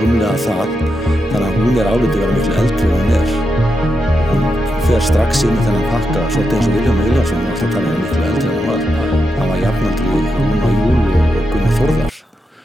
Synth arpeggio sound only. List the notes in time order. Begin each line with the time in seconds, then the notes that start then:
0.05 D#2
0.30 C#3
0.81 D#2
1.06 D#2
1.31 C#3
1.56 A#2
2.06 D#3
2.32 C#3
2.57 A#2
2.82 D#2
3.07 D#2
3.58 A#2
3.83 D#3
4.08 D#2
4.33 C#3
4.84 D#2
5.09 D#2
5.34 C#3
5.59 A#2
6.10 D#3
6.35 C#3
6.60 A#2
6.85 D#2
7.11 D#2
7.61 A#2
7.86 D#3
8.12 D#2
8.37 C#3
8.87 D#2
9.12 D#2
9.38 C#3
9.63 A#2
10.13 D#3
10.38 C#3
10.64 A#2
10.89 D#2
11.14 D#2
11.64 A#2
11.90 D#3